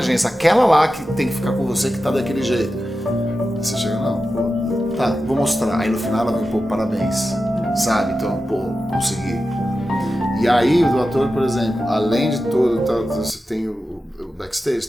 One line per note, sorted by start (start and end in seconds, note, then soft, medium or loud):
0.00 1.02 C2 soft
0.00 1.03 A3 soft
0.00 1.03 C4 soft
0.00 1.04 E4 soft
0.00 0.69 A4 medium
0.33 0.71 C5 medium
0.71 1.08 A4 medium
1.07 3.04 C2 medium
1.07 1.42 A#4 medium
1.42 1.96 G3 soft
1.42 2.09 C5 medium
1.75 2.29 G2 soft
2.06 2.61 A#3 soft
2.06 2.41 D5 medium
2.40 2.94 G2 soft
2.40 3.07 C5 medium
2.74 3.07 G3 soft
3.06 5.01 A#1 medium
3.06 3.38 D5 medium
3.39 3.93 G3 soft
3.39 3.73 D5 medium
3.73 4.26 A#2 soft
3.73 4.06 E5 medium
4.04 4.58 A3 soft
4.04 4.36 D5 medium
4.37 4.91 A#2 soft
4.37 4.71 D5 medium
4.70 5.04 G3 soft
4.70 5.04 A#4 medium
5.03 6.96 D2 medium
5.03 5.37 C5 medium
5.37 5.91 A3 soft
5.37 6.04 D5 medium
5.72 6.24 A2 soft
6.03 6.56 C4 soft
6.03 6.36 E5 medium
6.34 6.87 A2 soft
6.34 6.99 D5 medium
6.68 7.01 A3 soft
6.99 8.90 C2 medium
6.99 7.30 E5 medium
7.31 7.85 A3 soft
7.31 7.65 E5 medium
7.64 8.17 C3 soft
7.64 7.97 F5 medium
7.97 8.49 C4 soft
7.97 8.29 E5 medium
8.29 8.80 C3 soft
8.62 8.94 A3 medium
8.93 10.80 C2 medium
8.93 9.89 G5 medium
9.27 9.77 A#3 medium
9.58 10.09 G2 soft
9.90 10.41 C4 soft
9.90 10.21 A#5 medium
10.21 10.71 G2 soft
10.21 10.84 A5 medium
10.54 10.84 A#3 soft
10.83 12.74 A#1 medium
10.83 11.80 G5 medium
11.16 11.67 A3 soft
11.47 12.00 A#2 soft
11.79 12.32 D4 soft
11.79 12.12 F5 medium
12.12 12.64 A#2 soft
12.12 12.45 D5 medium
12.44 12.78 A3 soft
12.44 12.77 A#4 medium
12.77 13.30 D2 medium
12.77 13.10 C5 medium
13.10 13.30 A3 soft
13.10 13.30 D5 medium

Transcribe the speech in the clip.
agência, aquela lá que tem que ficar com você que tá daquele jeito. Aí você chega, não, pô, tá, vou mostrar. Aí no final ela vem, pô, parabéns. Uhum. Sabe? Então, pô, consegui. Uhum. E aí o ator, por exemplo, além de todo, tá, você tem o, o backstage,